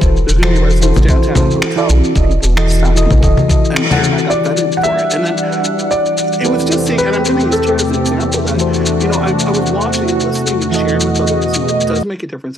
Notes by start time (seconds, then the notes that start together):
0.00 E1 E3 E4 F#4 A4 C5, kick, shaker
0.16 shaker
0.28 E1, shaker
0.42 E3 E4 F#4 A4 C5, finger snap, shaker
0.55 shaker
0.70 shaker
0.81 E3 E4 F#4 A4 C5, shaker
0.96 A1, low conga, shaker
1.07 E3 E4 F#4 A4 C5, kick, shaker
1.24 shaker
1.34 E3 E4 F#4 A4 C5, kick, low conga, shaker
1.51 shaker
1.62 finger snap, shaker
1.75 E3 E4 F#4 A4 D5, shaker
1.89 B1, shaker
2.04 shaker
2.14 E1 E3 E4 F#4 A4 D#5, kick, shaker
2.31 shaker
2.43 E1, shaker
2.56 E3 E4 F#4 A4 D#5, finger snap, shaker
2.70 shaker
2.84 shaker
2.95 E3 E4 F#4 A4 D#5, shaker
3.11 A1, kick, low conga, shaker
3.21 E1 E3 E4 F#4 A4 D#5, kick, shaker
3.37 low conga, shaker
3.48 E3 E4 F#4 A4 D#5, kick, shaker
3.65 shaker
3.76 finger snap, shaker
3.90 E3 E4 F#4 A4 F#5, low conga, shaker
4.04 shaker
4.18 shaker
4.28 E3 G3 D4 E4 F#4 G4 D5 F#5, shaker
4.33 D5
4.45 shaker
4.57 shaker
4.72 shaker
4.77 F#5
4.83 E5, shaker
4.99 shaker
5.11 shaker
5.25 shaker
5.38 shaker
5.52 shaker
5.64 shaker
5.79 shaker
5.91 D5, shaker
6.06 shaker
6.18 shaker
6.33 shaker
6.42 E2 C3 E3 A3 C4 E4 G4 A4 B4, shaker
6.47 C4
6.59 shaker
6.72 shaker
6.86 shaker
6.98 B4, shaker
7.13 shaker
7.25 shaker
7.40 shaker
7.52 A4, shaker
7.67 shaker
7.79 shaker
7.93 shaker
8.06 shaker
8.20 shaker
8.32 shaker
8.47 shaker
8.56 C3 E3 D4 E4 F#4 A4, shaker
8.61 C5
8.74 shaker
8.86 shaker
9.00 shaker
9.13 shaker
9.27 shaker
9.39 shaker
9.54 shaker
9.66 shaker
9.81 shaker
9.93 shaker
10.08 shaker
10.20 shaker
10.35 shaker
10.47 shaker
10.61 shaker
10.71 E2 B2 E3 E4 F#4 A4 D#5, shaker
10.75 D#5
10.88 shaker
11.00 shaker
11.15 shaker
11.27 shaker
11.42 shaker
11.54 shaker
11.68 shaker
11.81 shaker
11.95 shaker